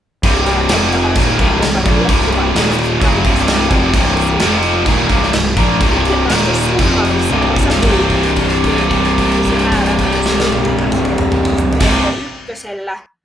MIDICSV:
0, 0, Header, 1, 4, 480
1, 0, Start_track
1, 0, Key_signature, -3, "minor"
1, 0, Tempo, 462250
1, 253, Time_signature, 4, 2, 24, 8
1, 5054, Tempo, 478851
1, 6494, Tempo, 513699
1, 7934, Tempo, 537634
1, 12590, End_track
2, 0, Start_track
2, 0, Title_t, "Distorted electric guitar"
2, 0, Program_c, 0, 30
2, 249, Note_on_c, 0, 36, 81
2, 250, Note_on_c, 0, 43, 82
2, 263, Note_on_c, 0, 48, 100
2, 721, Note_off_c, 0, 48, 0
2, 724, Note_off_c, 0, 36, 0
2, 724, Note_off_c, 0, 43, 0
2, 733, Note_on_c, 0, 48, 87
2, 737, Note_on_c, 0, 41, 88
2, 740, Note_on_c, 0, 53, 113
2, 1201, Note_off_c, 0, 41, 0
2, 1205, Note_on_c, 0, 39, 87
2, 1206, Note_off_c, 0, 48, 0
2, 1209, Note_off_c, 0, 53, 0
2, 1217, Note_on_c, 0, 46, 75
2, 1218, Note_on_c, 0, 51, 83
2, 1442, Note_off_c, 0, 39, 0
2, 1448, Note_off_c, 0, 46, 0
2, 1448, Note_off_c, 0, 51, 0
2, 1452, Note_on_c, 0, 36, 88
2, 1457, Note_on_c, 0, 43, 96
2, 1461, Note_on_c, 0, 48, 86
2, 1677, Note_off_c, 0, 36, 0
2, 1684, Note_off_c, 0, 43, 0
2, 1689, Note_off_c, 0, 48, 0
2, 1690, Note_on_c, 0, 36, 59
2, 1697, Note_on_c, 0, 43, 80
2, 1883, Note_off_c, 0, 36, 0
2, 1886, Note_off_c, 0, 43, 0
2, 1923, Note_on_c, 0, 46, 85
2, 1931, Note_on_c, 0, 53, 99
2, 1939, Note_on_c, 0, 58, 93
2, 2154, Note_off_c, 0, 46, 0
2, 2158, Note_on_c, 0, 36, 96
2, 2159, Note_off_c, 0, 53, 0
2, 2163, Note_on_c, 0, 43, 86
2, 2167, Note_off_c, 0, 58, 0
2, 2172, Note_on_c, 0, 48, 86
2, 2637, Note_off_c, 0, 36, 0
2, 2640, Note_off_c, 0, 43, 0
2, 2644, Note_off_c, 0, 48, 0
2, 2652, Note_on_c, 0, 39, 89
2, 2661, Note_on_c, 0, 46, 109
2, 2662, Note_on_c, 0, 51, 112
2, 3124, Note_off_c, 0, 39, 0
2, 3129, Note_off_c, 0, 46, 0
2, 3129, Note_off_c, 0, 51, 0
2, 3142, Note_on_c, 0, 42, 80
2, 3144, Note_on_c, 0, 49, 96
2, 3146, Note_on_c, 0, 54, 93
2, 3369, Note_off_c, 0, 42, 0
2, 3370, Note_off_c, 0, 49, 0
2, 3371, Note_off_c, 0, 54, 0
2, 3376, Note_on_c, 0, 36, 106
2, 3386, Note_on_c, 0, 43, 99
2, 3391, Note_on_c, 0, 48, 101
2, 3836, Note_off_c, 0, 36, 0
2, 3836, Note_off_c, 0, 48, 0
2, 3840, Note_on_c, 0, 41, 100
2, 3844, Note_off_c, 0, 43, 0
2, 3848, Note_on_c, 0, 48, 99
2, 3849, Note_on_c, 0, 53, 101
2, 4077, Note_off_c, 0, 41, 0
2, 4081, Note_off_c, 0, 48, 0
2, 4081, Note_off_c, 0, 53, 0
2, 4093, Note_on_c, 0, 36, 77
2, 4096, Note_on_c, 0, 43, 87
2, 4109, Note_on_c, 0, 48, 88
2, 4567, Note_off_c, 0, 36, 0
2, 4567, Note_on_c, 0, 41, 99
2, 4572, Note_off_c, 0, 43, 0
2, 4572, Note_off_c, 0, 48, 0
2, 4572, Note_on_c, 0, 48, 110
2, 4582, Note_on_c, 0, 53, 113
2, 5044, Note_off_c, 0, 41, 0
2, 5045, Note_off_c, 0, 48, 0
2, 5048, Note_on_c, 0, 39, 91
2, 5049, Note_on_c, 0, 46, 94
2, 5051, Note_off_c, 0, 53, 0
2, 5057, Note_on_c, 0, 51, 94
2, 5278, Note_off_c, 0, 39, 0
2, 5279, Note_off_c, 0, 46, 0
2, 5282, Note_off_c, 0, 51, 0
2, 5285, Note_on_c, 0, 36, 87
2, 5289, Note_on_c, 0, 43, 104
2, 5292, Note_on_c, 0, 48, 107
2, 5515, Note_off_c, 0, 43, 0
2, 5516, Note_off_c, 0, 36, 0
2, 5519, Note_off_c, 0, 48, 0
2, 5526, Note_on_c, 0, 36, 77
2, 5527, Note_on_c, 0, 43, 76
2, 5715, Note_off_c, 0, 36, 0
2, 5716, Note_off_c, 0, 43, 0
2, 5748, Note_on_c, 0, 46, 88
2, 5758, Note_on_c, 0, 53, 98
2, 5764, Note_on_c, 0, 58, 107
2, 5988, Note_off_c, 0, 46, 0
2, 5994, Note_off_c, 0, 53, 0
2, 5996, Note_off_c, 0, 58, 0
2, 5997, Note_on_c, 0, 36, 82
2, 6003, Note_on_c, 0, 43, 99
2, 6007, Note_on_c, 0, 48, 95
2, 6466, Note_off_c, 0, 36, 0
2, 6470, Note_on_c, 0, 39, 95
2, 6477, Note_off_c, 0, 43, 0
2, 6480, Note_off_c, 0, 48, 0
2, 6481, Note_on_c, 0, 46, 110
2, 6484, Note_on_c, 0, 51, 108
2, 6942, Note_off_c, 0, 39, 0
2, 6947, Note_off_c, 0, 46, 0
2, 6947, Note_on_c, 0, 41, 69
2, 6948, Note_off_c, 0, 51, 0
2, 6950, Note_on_c, 0, 48, 83
2, 6957, Note_on_c, 0, 53, 96
2, 7420, Note_off_c, 0, 41, 0
2, 7422, Note_off_c, 0, 48, 0
2, 7423, Note_on_c, 0, 36, 89
2, 7430, Note_off_c, 0, 53, 0
2, 7431, Note_on_c, 0, 43, 93
2, 7434, Note_on_c, 0, 48, 102
2, 7898, Note_off_c, 0, 36, 0
2, 7910, Note_on_c, 0, 36, 91
2, 7918, Note_off_c, 0, 43, 0
2, 7923, Note_off_c, 0, 48, 0
2, 7930, Note_on_c, 0, 43, 77
2, 7949, Note_on_c, 0, 48, 96
2, 11414, Note_off_c, 0, 36, 0
2, 11423, Note_off_c, 0, 43, 0
2, 11433, Note_off_c, 0, 48, 0
2, 11473, Note_on_c, 0, 36, 81
2, 11495, Note_on_c, 0, 43, 79
2, 11507, Note_on_c, 0, 48, 85
2, 11694, Note_off_c, 0, 36, 0
2, 11705, Note_off_c, 0, 43, 0
2, 11711, Note_off_c, 0, 48, 0
2, 12590, End_track
3, 0, Start_track
3, 0, Title_t, "Picked electric bass"
3, 0, Program_c, 1, 34
3, 240, Note_on_c, 1, 24, 86
3, 692, Note_off_c, 1, 24, 0
3, 734, Note_on_c, 1, 29, 98
3, 1180, Note_off_c, 1, 29, 0
3, 1203, Note_on_c, 1, 27, 81
3, 1431, Note_off_c, 1, 27, 0
3, 1449, Note_on_c, 1, 24, 94
3, 1674, Note_off_c, 1, 24, 0
3, 1704, Note_on_c, 1, 24, 90
3, 1922, Note_off_c, 1, 24, 0
3, 1930, Note_on_c, 1, 34, 93
3, 2154, Note_off_c, 1, 34, 0
3, 2172, Note_on_c, 1, 24, 92
3, 2618, Note_off_c, 1, 24, 0
3, 2652, Note_on_c, 1, 27, 97
3, 3098, Note_off_c, 1, 27, 0
3, 3130, Note_on_c, 1, 30, 85
3, 3354, Note_off_c, 1, 30, 0
3, 3370, Note_on_c, 1, 24, 95
3, 3816, Note_off_c, 1, 24, 0
3, 3847, Note_on_c, 1, 29, 104
3, 4071, Note_off_c, 1, 29, 0
3, 4089, Note_on_c, 1, 24, 98
3, 4535, Note_off_c, 1, 24, 0
3, 4574, Note_on_c, 1, 29, 89
3, 5021, Note_off_c, 1, 29, 0
3, 5049, Note_on_c, 1, 27, 85
3, 5269, Note_off_c, 1, 27, 0
3, 5285, Note_on_c, 1, 24, 92
3, 5506, Note_off_c, 1, 24, 0
3, 5530, Note_on_c, 1, 24, 88
3, 5749, Note_off_c, 1, 24, 0
3, 5757, Note_on_c, 1, 34, 99
3, 5984, Note_off_c, 1, 34, 0
3, 5997, Note_on_c, 1, 24, 84
3, 6454, Note_off_c, 1, 24, 0
3, 6486, Note_on_c, 1, 27, 98
3, 6923, Note_off_c, 1, 27, 0
3, 6948, Note_on_c, 1, 29, 93
3, 7399, Note_off_c, 1, 29, 0
3, 7435, Note_on_c, 1, 24, 103
3, 7896, Note_off_c, 1, 24, 0
3, 7920, Note_on_c, 1, 24, 82
3, 11383, Note_off_c, 1, 24, 0
3, 11471, Note_on_c, 1, 24, 84
3, 11677, Note_off_c, 1, 24, 0
3, 12590, End_track
4, 0, Start_track
4, 0, Title_t, "Drums"
4, 240, Note_on_c, 9, 49, 84
4, 243, Note_on_c, 9, 36, 104
4, 344, Note_off_c, 9, 49, 0
4, 347, Note_off_c, 9, 36, 0
4, 480, Note_on_c, 9, 49, 59
4, 584, Note_off_c, 9, 49, 0
4, 715, Note_on_c, 9, 49, 85
4, 722, Note_on_c, 9, 38, 107
4, 819, Note_off_c, 9, 49, 0
4, 826, Note_off_c, 9, 38, 0
4, 959, Note_on_c, 9, 49, 58
4, 1063, Note_off_c, 9, 49, 0
4, 1198, Note_on_c, 9, 49, 82
4, 1203, Note_on_c, 9, 36, 100
4, 1302, Note_off_c, 9, 49, 0
4, 1307, Note_off_c, 9, 36, 0
4, 1443, Note_on_c, 9, 49, 54
4, 1445, Note_on_c, 9, 36, 96
4, 1547, Note_off_c, 9, 49, 0
4, 1549, Note_off_c, 9, 36, 0
4, 1684, Note_on_c, 9, 49, 77
4, 1692, Note_on_c, 9, 38, 98
4, 1788, Note_off_c, 9, 49, 0
4, 1795, Note_off_c, 9, 38, 0
4, 1927, Note_on_c, 9, 49, 62
4, 1928, Note_on_c, 9, 36, 111
4, 2031, Note_off_c, 9, 49, 0
4, 2032, Note_off_c, 9, 36, 0
4, 2169, Note_on_c, 9, 36, 106
4, 2172, Note_on_c, 9, 49, 77
4, 2273, Note_off_c, 9, 36, 0
4, 2276, Note_off_c, 9, 49, 0
4, 2305, Note_on_c, 9, 38, 35
4, 2408, Note_off_c, 9, 38, 0
4, 2411, Note_on_c, 9, 49, 57
4, 2515, Note_off_c, 9, 49, 0
4, 2655, Note_on_c, 9, 49, 80
4, 2662, Note_on_c, 9, 38, 110
4, 2759, Note_off_c, 9, 49, 0
4, 2766, Note_off_c, 9, 38, 0
4, 2891, Note_on_c, 9, 49, 58
4, 2995, Note_off_c, 9, 49, 0
4, 3131, Note_on_c, 9, 36, 110
4, 3135, Note_on_c, 9, 49, 67
4, 3235, Note_off_c, 9, 36, 0
4, 3238, Note_off_c, 9, 49, 0
4, 3371, Note_on_c, 9, 36, 86
4, 3371, Note_on_c, 9, 49, 53
4, 3475, Note_off_c, 9, 36, 0
4, 3475, Note_off_c, 9, 49, 0
4, 3510, Note_on_c, 9, 38, 33
4, 3610, Note_on_c, 9, 49, 82
4, 3614, Note_off_c, 9, 38, 0
4, 3617, Note_on_c, 9, 38, 114
4, 3714, Note_off_c, 9, 49, 0
4, 3721, Note_off_c, 9, 38, 0
4, 3850, Note_on_c, 9, 36, 104
4, 3854, Note_on_c, 9, 49, 59
4, 3953, Note_off_c, 9, 36, 0
4, 3958, Note_off_c, 9, 49, 0
4, 4087, Note_on_c, 9, 36, 112
4, 4092, Note_on_c, 9, 49, 83
4, 4191, Note_off_c, 9, 36, 0
4, 4196, Note_off_c, 9, 49, 0
4, 4327, Note_on_c, 9, 49, 56
4, 4431, Note_off_c, 9, 49, 0
4, 4564, Note_on_c, 9, 49, 81
4, 4571, Note_on_c, 9, 38, 109
4, 4668, Note_off_c, 9, 49, 0
4, 4675, Note_off_c, 9, 38, 0
4, 4802, Note_on_c, 9, 49, 63
4, 4906, Note_off_c, 9, 49, 0
4, 5047, Note_on_c, 9, 36, 94
4, 5047, Note_on_c, 9, 49, 75
4, 5147, Note_off_c, 9, 49, 0
4, 5148, Note_off_c, 9, 36, 0
4, 5283, Note_on_c, 9, 36, 88
4, 5285, Note_on_c, 9, 49, 54
4, 5383, Note_off_c, 9, 36, 0
4, 5385, Note_off_c, 9, 49, 0
4, 5415, Note_on_c, 9, 38, 34
4, 5515, Note_off_c, 9, 38, 0
4, 5519, Note_on_c, 9, 49, 82
4, 5526, Note_on_c, 9, 38, 120
4, 5620, Note_off_c, 9, 49, 0
4, 5627, Note_off_c, 9, 38, 0
4, 5756, Note_on_c, 9, 36, 96
4, 5759, Note_on_c, 9, 49, 53
4, 5857, Note_off_c, 9, 36, 0
4, 5860, Note_off_c, 9, 49, 0
4, 5996, Note_on_c, 9, 36, 112
4, 5996, Note_on_c, 9, 49, 80
4, 6096, Note_off_c, 9, 36, 0
4, 6096, Note_off_c, 9, 49, 0
4, 6241, Note_on_c, 9, 49, 62
4, 6342, Note_off_c, 9, 49, 0
4, 6486, Note_on_c, 9, 49, 87
4, 6493, Note_on_c, 9, 38, 110
4, 6580, Note_off_c, 9, 49, 0
4, 6586, Note_off_c, 9, 38, 0
4, 6715, Note_on_c, 9, 49, 63
4, 6808, Note_off_c, 9, 49, 0
4, 6945, Note_on_c, 9, 49, 82
4, 6948, Note_on_c, 9, 36, 95
4, 7038, Note_off_c, 9, 49, 0
4, 7041, Note_off_c, 9, 36, 0
4, 7187, Note_on_c, 9, 49, 56
4, 7280, Note_off_c, 9, 49, 0
4, 7312, Note_on_c, 9, 38, 35
4, 7406, Note_off_c, 9, 38, 0
4, 7423, Note_on_c, 9, 48, 57
4, 7516, Note_off_c, 9, 48, 0
4, 7542, Note_on_c, 9, 47, 63
4, 7635, Note_off_c, 9, 47, 0
4, 7672, Note_on_c, 9, 36, 86
4, 7766, Note_off_c, 9, 36, 0
4, 7798, Note_on_c, 9, 38, 90
4, 7892, Note_off_c, 9, 38, 0
4, 7913, Note_on_c, 9, 57, 86
4, 7921, Note_on_c, 9, 36, 108
4, 8003, Note_off_c, 9, 57, 0
4, 8011, Note_off_c, 9, 36, 0
4, 8160, Note_on_c, 9, 57, 44
4, 8162, Note_on_c, 9, 36, 64
4, 8249, Note_off_c, 9, 57, 0
4, 8251, Note_off_c, 9, 36, 0
4, 8279, Note_on_c, 9, 49, 46
4, 8369, Note_off_c, 9, 49, 0
4, 8396, Note_on_c, 9, 57, 48
4, 8402, Note_on_c, 9, 36, 63
4, 8485, Note_off_c, 9, 57, 0
4, 8491, Note_off_c, 9, 36, 0
4, 8517, Note_on_c, 9, 49, 50
4, 8607, Note_off_c, 9, 49, 0
4, 8641, Note_on_c, 9, 57, 50
4, 8645, Note_on_c, 9, 36, 59
4, 8731, Note_off_c, 9, 57, 0
4, 8734, Note_off_c, 9, 36, 0
4, 8768, Note_on_c, 9, 49, 39
4, 8858, Note_off_c, 9, 49, 0
4, 8882, Note_on_c, 9, 57, 44
4, 8884, Note_on_c, 9, 36, 62
4, 8971, Note_off_c, 9, 57, 0
4, 8973, Note_off_c, 9, 36, 0
4, 9008, Note_on_c, 9, 49, 48
4, 9097, Note_off_c, 9, 49, 0
4, 9127, Note_on_c, 9, 36, 62
4, 9130, Note_on_c, 9, 57, 46
4, 9216, Note_off_c, 9, 36, 0
4, 9220, Note_off_c, 9, 57, 0
4, 9247, Note_on_c, 9, 49, 52
4, 9336, Note_off_c, 9, 49, 0
4, 9368, Note_on_c, 9, 36, 60
4, 9369, Note_on_c, 9, 57, 53
4, 9457, Note_off_c, 9, 36, 0
4, 9458, Note_off_c, 9, 57, 0
4, 9492, Note_on_c, 9, 49, 50
4, 9581, Note_off_c, 9, 49, 0
4, 9607, Note_on_c, 9, 36, 60
4, 9609, Note_on_c, 9, 57, 55
4, 9696, Note_off_c, 9, 36, 0
4, 9698, Note_off_c, 9, 57, 0
4, 9732, Note_on_c, 9, 49, 58
4, 9821, Note_off_c, 9, 49, 0
4, 9847, Note_on_c, 9, 36, 61
4, 9849, Note_on_c, 9, 57, 53
4, 9936, Note_off_c, 9, 36, 0
4, 9938, Note_off_c, 9, 57, 0
4, 9969, Note_on_c, 9, 49, 53
4, 10058, Note_off_c, 9, 49, 0
4, 10089, Note_on_c, 9, 38, 87
4, 10178, Note_off_c, 9, 38, 0
4, 10215, Note_on_c, 9, 38, 89
4, 10304, Note_off_c, 9, 38, 0
4, 10327, Note_on_c, 9, 48, 87
4, 10416, Note_off_c, 9, 48, 0
4, 10439, Note_on_c, 9, 48, 92
4, 10528, Note_off_c, 9, 48, 0
4, 10560, Note_on_c, 9, 48, 90
4, 10649, Note_off_c, 9, 48, 0
4, 10680, Note_on_c, 9, 47, 88
4, 10769, Note_off_c, 9, 47, 0
4, 10796, Note_on_c, 9, 47, 85
4, 10885, Note_off_c, 9, 47, 0
4, 10913, Note_on_c, 9, 45, 101
4, 11002, Note_off_c, 9, 45, 0
4, 11035, Note_on_c, 9, 45, 95
4, 11124, Note_off_c, 9, 45, 0
4, 11154, Note_on_c, 9, 45, 110
4, 11244, Note_off_c, 9, 45, 0
4, 11272, Note_on_c, 9, 43, 107
4, 11362, Note_off_c, 9, 43, 0
4, 11399, Note_on_c, 9, 43, 106
4, 11468, Note_on_c, 9, 57, 97
4, 11473, Note_on_c, 9, 36, 109
4, 11474, Note_on_c, 9, 38, 96
4, 11488, Note_off_c, 9, 43, 0
4, 11557, Note_off_c, 9, 57, 0
4, 11562, Note_off_c, 9, 36, 0
4, 11563, Note_off_c, 9, 38, 0
4, 12590, End_track
0, 0, End_of_file